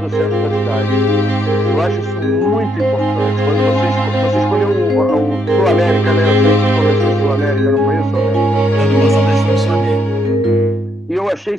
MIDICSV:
0, 0, Header, 1, 6, 480
1, 0, Start_track
1, 0, Key_signature, -4, "major"
1, 0, Tempo, 382166
1, 1356, Time_signature, 7, 3, 24, 8
1, 14462, End_track
2, 0, Start_track
2, 0, Title_t, "Vibraphone"
2, 0, Program_c, 0, 11
2, 158, Note_on_c, 0, 68, 80
2, 390, Note_on_c, 0, 77, 97
2, 469, Note_off_c, 0, 68, 0
2, 707, Note_off_c, 0, 77, 0
2, 876, Note_on_c, 0, 67, 70
2, 1109, Note_on_c, 0, 68, 98
2, 1188, Note_off_c, 0, 67, 0
2, 1348, Note_on_c, 0, 77, 87
2, 1426, Note_off_c, 0, 68, 0
2, 1666, Note_off_c, 0, 77, 0
2, 1833, Note_on_c, 0, 68, 81
2, 2074, Note_on_c, 0, 77, 88
2, 2148, Note_off_c, 0, 68, 0
2, 2388, Note_off_c, 0, 77, 0
2, 2559, Note_on_c, 0, 67, 78
2, 2792, Note_on_c, 0, 68, 104
2, 2870, Note_off_c, 0, 67, 0
2, 3032, Note_on_c, 0, 80, 90
2, 3107, Note_off_c, 0, 68, 0
2, 3347, Note_off_c, 0, 80, 0
2, 3516, Note_on_c, 0, 72, 82
2, 3751, Note_on_c, 0, 80, 94
2, 3828, Note_off_c, 0, 72, 0
2, 4067, Note_off_c, 0, 80, 0
2, 4229, Note_on_c, 0, 68, 81
2, 4474, Note_on_c, 0, 72, 101
2, 4546, Note_off_c, 0, 68, 0
2, 4711, Note_on_c, 0, 80, 98
2, 4788, Note_off_c, 0, 72, 0
2, 5027, Note_off_c, 0, 80, 0
2, 5196, Note_on_c, 0, 72, 83
2, 5433, Note_on_c, 0, 80, 103
2, 5509, Note_off_c, 0, 72, 0
2, 5748, Note_off_c, 0, 80, 0
2, 5916, Note_on_c, 0, 68, 92
2, 6156, Note_on_c, 0, 72, 113
2, 6228, Note_off_c, 0, 68, 0
2, 6393, Note_on_c, 0, 77, 103
2, 6468, Note_off_c, 0, 72, 0
2, 6707, Note_off_c, 0, 77, 0
2, 6872, Note_on_c, 0, 68, 93
2, 7117, Note_on_c, 0, 77, 116
2, 7187, Note_off_c, 0, 68, 0
2, 7429, Note_off_c, 0, 77, 0
2, 7597, Note_on_c, 0, 67, 98
2, 7845, Note_on_c, 0, 68, 121
2, 7909, Note_off_c, 0, 67, 0
2, 8078, Note_on_c, 0, 77, 116
2, 8152, Note_off_c, 0, 68, 0
2, 8389, Note_off_c, 0, 77, 0
2, 8559, Note_on_c, 0, 68, 93
2, 8795, Note_on_c, 0, 77, 111
2, 8870, Note_off_c, 0, 68, 0
2, 9108, Note_off_c, 0, 77, 0
2, 9281, Note_on_c, 0, 67, 99
2, 9517, Note_on_c, 0, 68, 108
2, 9590, Note_off_c, 0, 67, 0
2, 9755, Note_on_c, 0, 80, 102
2, 9829, Note_off_c, 0, 68, 0
2, 10068, Note_off_c, 0, 80, 0
2, 10244, Note_on_c, 0, 70, 94
2, 10481, Note_on_c, 0, 80, 114
2, 10551, Note_off_c, 0, 70, 0
2, 10790, Note_off_c, 0, 80, 0
2, 10955, Note_on_c, 0, 68, 85
2, 11198, Note_on_c, 0, 70, 104
2, 11268, Note_off_c, 0, 68, 0
2, 11441, Note_on_c, 0, 80, 93
2, 11509, Note_off_c, 0, 70, 0
2, 11750, Note_off_c, 0, 80, 0
2, 11921, Note_on_c, 0, 70, 77
2, 12161, Note_on_c, 0, 80, 97
2, 12230, Note_off_c, 0, 70, 0
2, 12470, Note_off_c, 0, 80, 0
2, 12637, Note_on_c, 0, 68, 81
2, 12877, Note_on_c, 0, 70, 102
2, 12949, Note_off_c, 0, 68, 0
2, 13099, Note_off_c, 0, 70, 0
2, 13114, Note_on_c, 0, 70, 93
2, 13338, Note_off_c, 0, 70, 0
2, 14462, End_track
3, 0, Start_track
3, 0, Title_t, "Marimba"
3, 0, Program_c, 1, 12
3, 156, Note_on_c, 1, 70, 95
3, 394, Note_on_c, 1, 65, 80
3, 468, Note_off_c, 1, 70, 0
3, 634, Note_on_c, 1, 68, 82
3, 708, Note_off_c, 1, 65, 0
3, 948, Note_off_c, 1, 68, 0
3, 1116, Note_on_c, 1, 60, 78
3, 1355, Note_on_c, 1, 63, 76
3, 1429, Note_off_c, 1, 60, 0
3, 1668, Note_off_c, 1, 63, 0
3, 1839, Note_on_c, 1, 70, 94
3, 2077, Note_on_c, 1, 65, 73
3, 2150, Note_off_c, 1, 70, 0
3, 2316, Note_on_c, 1, 68, 81
3, 2389, Note_off_c, 1, 65, 0
3, 2629, Note_off_c, 1, 68, 0
3, 2795, Note_on_c, 1, 60, 86
3, 3031, Note_on_c, 1, 61, 77
3, 3108, Note_off_c, 1, 60, 0
3, 3347, Note_off_c, 1, 61, 0
3, 3513, Note_on_c, 1, 72, 109
3, 3753, Note_on_c, 1, 63, 79
3, 3828, Note_off_c, 1, 72, 0
3, 3995, Note_on_c, 1, 68, 88
3, 4068, Note_off_c, 1, 63, 0
3, 4308, Note_off_c, 1, 68, 0
3, 4474, Note_on_c, 1, 60, 86
3, 4715, Note_on_c, 1, 61, 83
3, 4788, Note_off_c, 1, 60, 0
3, 5028, Note_off_c, 1, 61, 0
3, 5195, Note_on_c, 1, 72, 114
3, 5437, Note_on_c, 1, 63, 85
3, 5508, Note_off_c, 1, 72, 0
3, 5675, Note_on_c, 1, 68, 99
3, 5749, Note_off_c, 1, 63, 0
3, 5988, Note_off_c, 1, 68, 0
3, 6156, Note_on_c, 1, 60, 90
3, 6394, Note_on_c, 1, 63, 87
3, 6469, Note_off_c, 1, 60, 0
3, 6708, Note_off_c, 1, 63, 0
3, 6876, Note_on_c, 1, 70, 121
3, 7119, Note_on_c, 1, 65, 95
3, 7189, Note_off_c, 1, 70, 0
3, 7358, Note_on_c, 1, 68, 90
3, 7430, Note_off_c, 1, 65, 0
3, 7669, Note_off_c, 1, 68, 0
3, 7837, Note_on_c, 1, 60, 91
3, 8074, Note_on_c, 1, 63, 92
3, 8149, Note_off_c, 1, 60, 0
3, 8388, Note_off_c, 1, 63, 0
3, 8553, Note_on_c, 1, 70, 114
3, 8797, Note_on_c, 1, 65, 87
3, 8868, Note_off_c, 1, 70, 0
3, 9035, Note_on_c, 1, 68, 96
3, 9109, Note_off_c, 1, 65, 0
3, 9348, Note_off_c, 1, 68, 0
3, 9516, Note_on_c, 1, 60, 89
3, 9756, Note_on_c, 1, 61, 89
3, 9829, Note_off_c, 1, 60, 0
3, 10068, Note_off_c, 1, 61, 0
3, 10235, Note_on_c, 1, 72, 113
3, 10476, Note_on_c, 1, 65, 83
3, 10548, Note_off_c, 1, 72, 0
3, 10712, Note_on_c, 1, 70, 90
3, 10789, Note_off_c, 1, 65, 0
3, 11027, Note_off_c, 1, 70, 0
3, 11195, Note_on_c, 1, 60, 86
3, 11433, Note_on_c, 1, 61, 77
3, 11508, Note_off_c, 1, 60, 0
3, 11747, Note_off_c, 1, 61, 0
3, 11910, Note_on_c, 1, 72, 101
3, 12156, Note_on_c, 1, 65, 81
3, 12227, Note_off_c, 1, 72, 0
3, 12395, Note_on_c, 1, 70, 83
3, 12469, Note_off_c, 1, 65, 0
3, 12708, Note_off_c, 1, 70, 0
3, 12875, Note_on_c, 1, 60, 81
3, 13120, Note_on_c, 1, 65, 91
3, 13188, Note_off_c, 1, 60, 0
3, 13341, Note_off_c, 1, 65, 0
3, 14462, End_track
4, 0, Start_track
4, 0, Title_t, "String section"
4, 0, Program_c, 2, 48
4, 0, Note_on_c, 2, 60, 74
4, 0, Note_on_c, 2, 67, 82
4, 2747, Note_off_c, 2, 60, 0
4, 2748, Note_off_c, 2, 67, 0
4, 3032, Note_on_c, 2, 60, 81
4, 3035, Note_on_c, 2, 65, 84
4, 6104, Note_off_c, 2, 60, 0
4, 6106, Note_off_c, 2, 65, 0
4, 6397, Note_on_c, 2, 60, 95
4, 6399, Note_on_c, 2, 67, 88
4, 9467, Note_off_c, 2, 60, 0
4, 9468, Note_off_c, 2, 67, 0
4, 9747, Note_on_c, 2, 70, 89
4, 9748, Note_on_c, 2, 61, 85
4, 12822, Note_off_c, 2, 61, 0
4, 12822, Note_off_c, 2, 70, 0
4, 14462, End_track
5, 0, Start_track
5, 0, Title_t, "Soprano saxophone"
5, 0, Program_c, 3, 64
5, 152, Note_on_c, 3, 60, 70
5, 322, Note_off_c, 3, 60, 0
5, 391, Note_on_c, 3, 60, 80
5, 561, Note_off_c, 3, 60, 0
5, 635, Note_on_c, 3, 60, 73
5, 804, Note_off_c, 3, 60, 0
5, 874, Note_on_c, 3, 60, 90
5, 1043, Note_off_c, 3, 60, 0
5, 1115, Note_on_c, 3, 60, 92
5, 1283, Note_off_c, 3, 60, 0
5, 1357, Note_on_c, 3, 60, 77
5, 1525, Note_off_c, 3, 60, 0
5, 1599, Note_on_c, 3, 60, 86
5, 1766, Note_off_c, 3, 60, 0
5, 1841, Note_on_c, 3, 60, 75
5, 2007, Note_off_c, 3, 60, 0
5, 2073, Note_on_c, 3, 60, 70
5, 2243, Note_off_c, 3, 60, 0
5, 2319, Note_on_c, 3, 60, 57
5, 2486, Note_off_c, 3, 60, 0
5, 2561, Note_on_c, 3, 60, 45
5, 2727, Note_off_c, 3, 60, 0
5, 3039, Note_on_c, 3, 60, 41
5, 3206, Note_off_c, 3, 60, 0
5, 3271, Note_on_c, 3, 60, 59
5, 3441, Note_off_c, 3, 60, 0
5, 3511, Note_on_c, 3, 60, 73
5, 3681, Note_off_c, 3, 60, 0
5, 3749, Note_on_c, 3, 60, 80
5, 3920, Note_off_c, 3, 60, 0
5, 3989, Note_on_c, 3, 60, 87
5, 4160, Note_off_c, 3, 60, 0
5, 4230, Note_on_c, 3, 60, 86
5, 4401, Note_off_c, 3, 60, 0
5, 4472, Note_on_c, 3, 60, 102
5, 4642, Note_off_c, 3, 60, 0
5, 4715, Note_on_c, 3, 60, 87
5, 4884, Note_off_c, 3, 60, 0
5, 4960, Note_on_c, 3, 60, 85
5, 5127, Note_off_c, 3, 60, 0
5, 5194, Note_on_c, 3, 60, 93
5, 5363, Note_off_c, 3, 60, 0
5, 5438, Note_on_c, 3, 60, 76
5, 5606, Note_off_c, 3, 60, 0
5, 5679, Note_on_c, 3, 60, 61
5, 5846, Note_off_c, 3, 60, 0
5, 5919, Note_on_c, 3, 60, 48
5, 6086, Note_off_c, 3, 60, 0
5, 6393, Note_on_c, 3, 60, 48
5, 6562, Note_off_c, 3, 60, 0
5, 6631, Note_on_c, 3, 60, 68
5, 6801, Note_off_c, 3, 60, 0
5, 6875, Note_on_c, 3, 60, 88
5, 7044, Note_off_c, 3, 60, 0
5, 7116, Note_on_c, 3, 60, 89
5, 7284, Note_off_c, 3, 60, 0
5, 7353, Note_on_c, 3, 60, 100
5, 7522, Note_off_c, 3, 60, 0
5, 7592, Note_on_c, 3, 60, 96
5, 7762, Note_off_c, 3, 60, 0
5, 7839, Note_on_c, 3, 60, 112
5, 8006, Note_off_c, 3, 60, 0
5, 8074, Note_on_c, 3, 60, 95
5, 8243, Note_off_c, 3, 60, 0
5, 8313, Note_on_c, 3, 60, 95
5, 8482, Note_off_c, 3, 60, 0
5, 8549, Note_on_c, 3, 60, 89
5, 8720, Note_off_c, 3, 60, 0
5, 8792, Note_on_c, 3, 60, 78
5, 8962, Note_off_c, 3, 60, 0
5, 9037, Note_on_c, 3, 60, 62
5, 9205, Note_off_c, 3, 60, 0
5, 9277, Note_on_c, 3, 60, 46
5, 9445, Note_off_c, 3, 60, 0
5, 9755, Note_on_c, 3, 61, 51
5, 9923, Note_off_c, 3, 61, 0
5, 9995, Note_on_c, 3, 61, 62
5, 10163, Note_off_c, 3, 61, 0
5, 10236, Note_on_c, 3, 61, 79
5, 10404, Note_off_c, 3, 61, 0
5, 10474, Note_on_c, 3, 61, 84
5, 10643, Note_off_c, 3, 61, 0
5, 10713, Note_on_c, 3, 61, 91
5, 10882, Note_off_c, 3, 61, 0
5, 10954, Note_on_c, 3, 61, 90
5, 11123, Note_off_c, 3, 61, 0
5, 11200, Note_on_c, 3, 61, 92
5, 11367, Note_off_c, 3, 61, 0
5, 11438, Note_on_c, 3, 61, 87
5, 11606, Note_off_c, 3, 61, 0
5, 11680, Note_on_c, 3, 61, 89
5, 11847, Note_off_c, 3, 61, 0
5, 11914, Note_on_c, 3, 61, 82
5, 12083, Note_off_c, 3, 61, 0
5, 12160, Note_on_c, 3, 61, 69
5, 12327, Note_off_c, 3, 61, 0
5, 12401, Note_on_c, 3, 61, 55
5, 12568, Note_off_c, 3, 61, 0
5, 12643, Note_on_c, 3, 61, 41
5, 12809, Note_off_c, 3, 61, 0
5, 14462, End_track
6, 0, Start_track
6, 0, Title_t, "Cello"
6, 0, Program_c, 4, 42
6, 0, Note_on_c, 4, 44, 72
6, 2890, Note_off_c, 4, 44, 0
6, 3036, Note_on_c, 4, 44, 74
6, 6250, Note_off_c, 4, 44, 0
6, 6395, Note_on_c, 4, 44, 88
6, 9610, Note_off_c, 4, 44, 0
6, 9752, Note_on_c, 4, 44, 95
6, 12968, Note_off_c, 4, 44, 0
6, 13115, Note_on_c, 4, 44, 80
6, 13339, Note_off_c, 4, 44, 0
6, 14462, End_track
0, 0, End_of_file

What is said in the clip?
do centro da cidade. Eu acho isso muito importante. Quando você, você escolheu o, o Sul América, né? o Centro de Convenções Sul América, não foi isso, Roberto? Ano passado a gente foi no Sul América. E eu achei